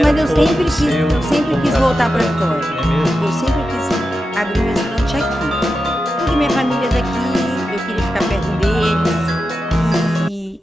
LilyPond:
<<
  \new Staff \with { instrumentName = "Glockenspiel" } { \time 4/4 \key e \lydian \tempo 4 = 140 r1 | fis'''8. e'''8. e'''4 cis'''8 cis'''8 ais''8~ | ais''4. r2 r8 | eis'''8. dis'''8. dis'''4 cis'''8 cis'''8 ais''8~ |
ais''4. r4. cis'''4 | fis'''8 e'''4 gis'''4. gis'''4 | }
  \new Staff \with { instrumentName = "Clean electric guitar" } { \time 4/4 \key e \lydian ais'8 b'16 dis''16 ais'16 b'16 ais'16 gis'16 dis''8 b'16 ais'16 b'16 dis''16 cis''16 dis''16 | e''16 fis''16 b'16 dis''16 e''16 cis''16 b'16 gis'16 b'16 dis''16 ais'8 b'8 cis''16 dis''16 | dis''16 e''16 ais'16 cis''16 e''16 b'16 ais'16 fis'16 ais'16 cis''16 gis'8 ais'8 b'16 dis''16 | dis''16 eis''16 ais'16 cis''16 eis''16 cis''16 b'16 gis'16 b'16 dis''16 ais'8 b'8 cis''16 dis''16 |
e''16 fis''16 ais'16 cis''16 e''16 cis''16 ais'16 fis'16 ais'16 cis''16 ais'8 b'8 cis''16 dis''16 | e''16 fis''16 b'16 dis''16 e''16 cis''16 b'16 gis'16 b'16 dis''16 ais'8 b'8 cis''16 r16 | }
  \new Staff \with { instrumentName = "Clean electric guitar" } { \time 4/4 \key e \lydian << { <e b dis' e'>8 b8 dis'8 e'8 fis'8 gis8 dis'8 gis'8 | gis8 cis'8 fis'8 cis'8 e'16 fis'16 gis4. | ais8 cis'8 e'8 cis'8 e'8 ais8 e'8 ais8 | b8 eis'8 b8 eis'8 ais8 eis'4 ais8 |
ais8 cis'8 e'8 cis'8 e'8 ais4. | gis8 cis'8 fis'8 cis'8 fis'8 gis8 fis'4 | } \\ { cis4. e8 e,4. e8 | e,4. e2 e,8 | fis,4. fis4. cis8 cis8~ | cis4 eis4. gis,4 cis8 |
fis,4. fis4. gis,8 fis,8 | e,4. e4. b,4 | } >> }
  \new Staff \with { instrumentName = "Fingered electric bass" } { \clef bass \time 4/4 \key e \lydian cis,8. cis,8. cis,16 cis,16 e,8 b,,4 b,,8 | e,2 r8 e4. | fis,2 r8 fis,8 r8 cis,8 | cis,2 r8 cis4. |
fis,2 r8 fis,8 r8 dis,8 | e,2 r8 e4. | }
  \new DrumStaff \with { instrumentName = "Drums" } \drummode { \time 4/4 <hh bd>8 hh16 bd16 <hh sn>8 <hh bd>16 bd16 hh8 <hh bd>16 sn16 <hh sn>8 tommh16 sn16 | <cymc bd>8 hh8 <hh sn>8 hh8 hh8 <hh bd>8 <hh sn>8 hh8 | <hh bd>8 hh8 <hh sn>8 hh8 hh8 <hh bd>8 <hh sn>8 <hh bd>8 | hh16 sn16 hh8 <hh sn>8 hh8 hh16 sn16 <hh bd>8 <hh sn>8 hh16 sn16 |
<hh bd>16 sn16 hh8 <hh sn>8 <hh sn>8 hh8 <hh bd sn>8 <hh sn>16 bd16 hh8 | <hh bd>8 hh8 <hh sn>8 hh8 hh8 <hh bd sn>8 <hh sn>8 hh8 | }
>>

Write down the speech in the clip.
mas eu sempre quis, seu eu sempre quis voltar pra voltar para Vitória? Vitória. É mesmo? Eu sempre quis abrir um restaurante aqui. Porque minha família é daqui, eu queria ficar perto deles. E